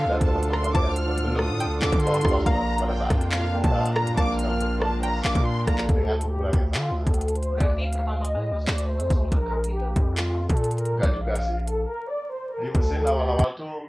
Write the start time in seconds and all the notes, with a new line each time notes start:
Already playing: D3 D4 F4 A4 C5 F5
0.05 D2 D3
0.10 D4 F4 C5
0.21 D2 A5, kick, closed hi-hat
0.43 closed hi-hat
0.53 A#5 C6, cross-stick
0.64 closed hi-hat
0.73 D2 D3 D4 F4 C5 A5 D6, kick, closed hi-hat
0.96 F6, closed hi-hat
1.05 D3 D4 F4 C5
1.18 closed hi-hat
1.39 D#6, cross-stick
1.50 A2
1.60 G5, closed hi-hat
1.66 D2
1.80 D2 D3 D4 F4 A4 D6, clap
1.92 D3, kick, closed hi-hat
2.00 C6, closed hi-hat
2.07 closed hi-hat
2.14 closed hi-hat
2.21 D2 D3 D4, kick, cross-stick, closed hi-hat
2.25 F4 G4, closed hi-hat
2.45 A#1 A#3 D4 A#4 D5 F5 A#5, kick, closed hi-hat
2.76 A#3 A#4 D5 F5, closed hi-hat
2.89 G5
3.10 F2, kick, cross-stick, closed hi-hat
3.21 closed hi-hat
3.32 F5, clap
3.51 A#3 A#4 D5 G5
3.63 A#2 A5, kick, closed hi-hat
3.85 closed hi-hat
3.95 A#5, cross-stick
4.07 closed hi-hat
4.16 A#1 A#3 A#4 D5 F5 A5 D6, kick, closed hi-hat
4.39 F6, closed hi-hat
4.48 A#3 A#4 D5 F5
4.60 closed hi-hat
4.82 A5, cross-stick
5.02 G5 A#5, closed hi-hat
5.23 A1 A#3 A#4 D5 F5 D6, clap
5.35 A#2, kick, closed hi-hat
5.46 C6
5.66 A#1 A#3 A#4 D5 F5 A#5, kick, cross-stick, closed hi-hat
5.78 clap
5.89 D2 A4, kick, closed hi-hat
6.21 closed hi-hat
6.32 G4
6.53 D2, kick, closed hi-hat
6.74 D3 F4, clap, closed hi-hat
6.91 D2
7.06 D2 A4, kick, closed hi-hat
7.14 closed hi-hat
7.21 closed hi-hat
7.28 closed hi-hat
7.35 C5, closed hi-hat
7.43 closed hi-hat
7.60 D2 D5, kick, closed hi-hat
7.81 F5
7.92 closed hi-hat
8.25 D#5, closed hi-hat
8.35 A2
8.51 D2
8.67 D2 D5, clap
8.78 closed hi-hat
8.89 C5
9.00 F2, closed hi-hat
9.10 D2, kick, closed hi-hat
9.32 A#1 A#4, kick, closed hi-hat
9.64 closed hi-hat
9.75 G4
9.96 F2, kick, closed hi-hat
10.17 F4, clap, closed hi-hat
10.49 A#2 A4, kick, closed hi-hat
10.57 closed hi-hat
10.64 closed hi-hat
10.71 closed hi-hat
10.78 A#4, closed hi-hat
10.85 closed hi-hat
11.03 A#1 D5, kick, closed hi-hat
11.25 F5
11.35 closed hi-hat
11.67 A4, closed hi-hat
11.88 A#4
12.11 D5
12.32 C5
12.53 A#4
12.74 D2 A4, kick, closed hi-hat
13.07 closed hi-hat
13.18 G4
13.39 D2, kick, closed hi-hat